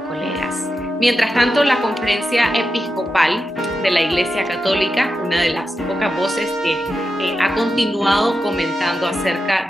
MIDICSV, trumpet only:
0, 0, Header, 1, 2, 480
1, 0, Start_track
1, 0, Key_signature, 6, "major"
1, 0, Tempo, 556586
1, 1157, Time_signature, 4, 2, 24, 8
1, 8200, End_track
2, 0, Start_track
2, 0, Title_t, "Trumpet"
2, 0, Program_c, 0, 56
2, 0, Note_on_c, 0, 63, 86
2, 889, Note_off_c, 0, 63, 0
2, 1164, Note_on_c, 0, 70, 90
2, 1384, Note_off_c, 0, 70, 0
2, 1415, Note_on_c, 0, 68, 92
2, 1654, Note_on_c, 0, 66, 89
2, 1667, Note_off_c, 0, 68, 0
2, 1886, Note_off_c, 0, 66, 0
2, 1896, Note_on_c, 0, 63, 84
2, 2812, Note_off_c, 0, 63, 0
2, 3086, Note_on_c, 0, 70, 97
2, 3322, Note_on_c, 0, 68, 97
2, 3335, Note_off_c, 0, 70, 0
2, 3560, Note_on_c, 0, 65, 89
2, 3573, Note_off_c, 0, 68, 0
2, 4040, Note_on_c, 0, 63, 82
2, 4053, Note_off_c, 0, 65, 0
2, 4759, Note_off_c, 0, 63, 0
2, 5001, Note_on_c, 0, 70, 104
2, 5960, Note_on_c, 0, 68, 93
2, 5972, Note_off_c, 0, 70, 0
2, 6332, Note_on_c, 0, 66, 78
2, 6345, Note_off_c, 0, 68, 0
2, 6441, Note_on_c, 0, 70, 94
2, 6454, Note_off_c, 0, 66, 0
2, 6811, Note_off_c, 0, 70, 0
2, 6923, Note_on_c, 0, 70, 105
2, 7881, Note_on_c, 0, 68, 100
2, 7894, Note_off_c, 0, 70, 0
2, 8200, Note_off_c, 0, 68, 0
2, 8200, End_track
0, 0, End_of_file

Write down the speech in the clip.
colegas. Mientras tanto, la conferencia episcopal de la Iglesia Católica, una de las pocas voces que eh, ha continuado comentando acerca